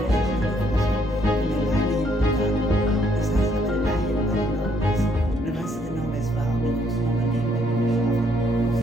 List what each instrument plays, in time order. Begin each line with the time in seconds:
Already playing: detuned saw bass B1, felt piano D#6
0.08 double bass section G#1, detuned saw bass G#1, cello section G#2, ambient pad G#3 C4 G#4 D#5, viola section D#4, violin section G#4 C5, taiko
0.25 cello section G#2, viola section D#4, violin section G#4
0.41 double bass section G#1, cello section G#2, viola section D#4, violin section G#4, felt piano G#6
0.58 cello section G#2, viola section D#4, violin section G#4
0.73 double bass section G#1, cello section G#2, viola section D#4, violin section G#4, taiko
0.90 cello section G#2, viola section D#4, violin section G#4
1.23 cello section G#2, viola section D#4, violin section G#4, taiko
1.55 cello section G#2, viola section D#4, violin section G#4
1.72 double bass section G#1, cello section G#2, viola section D#4, violin section G#4
2.05 felt piano F6
2.21 cello section G#2, viola section D#4, violin section G#4, taiko
2.37 double bass section G#1, cello section G#2, viola section D#4, violin section G#4
2.54 cello section G#2, viola section D#4, violin section G#4
2.70 double bass section G#1, cello section G#2, viola section D#4, violin section G#4, taiko
2.86 cello section G#2, viola section D#4, violin section G#4
3.02 double bass section G#1, cello section G#2, viola section D#4, violin section G#4, felt piano G#6
3.19 cello section G#2, viola section D#4, violin section G#4
3.35 double bass section G#1, cello section G#2, viola section D#4, violin section G#4, taiko
3.52 cello section G#2, viola section D#4, violin section G#4
3.68 felt piano F4 F6
3.84 cello section G#2, viola section D#4, violin section G#4, taiko
4.17 cello section G#2, viola section D#4, violin section G#4
4.32 double bass section G#1, cello section G#2, viola section D#4, violin section G#4
4.64 felt piano F#6, taiko high
4.81 cello section G#2, viola section D#4, violin section G#4, taiko low-mid
4.98 double bass section G#1, cello section G#2, viola section D#4, violin section G#4, taiko high
5.14 cello section G#2, viola section D#4, violin section G#4, taiko low
5.30 double bass section A#1, cello section A#2, ambient pad A#3 C#4 F4 C#5, viola section C#4, french horn section C#4 A#4, violin section F4 A#4, taiko
5.63 felt piano D#6
6.62 french horn section C#4 A#4
7.91 french horn section C#4 A#4